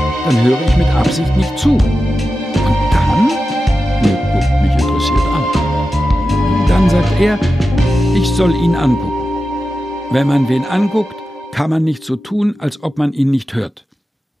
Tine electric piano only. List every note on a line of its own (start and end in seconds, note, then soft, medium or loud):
0.00 1.74 C4 medium
0.00 1.75 D#4 medium
0.00 1.76 F#4 medium
0.00 1.77 A4 medium
1.04 1.39 D5 medium
1.42 1.77 A5 medium
1.76 4.73 A#3 medium
1.76 4.75 C4 medium
1.76 4.75 F4 medium
1.83 4.77 A3 medium
4.76 6.24 C4 medium
4.76 6.25 D4 medium
4.80 6.27 F4 medium
4.80 6.28 G#4 medium
6.26 7.74 B3 medium
6.26 7.75 D4 medium
6.31 7.77 F4 medium
6.31 7.78 G#4 medium
7.72 12.21 C4 medium
7.76 12.23 D4 medium
7.81 12.26 F4 medium
7.86 12.28 G4 medium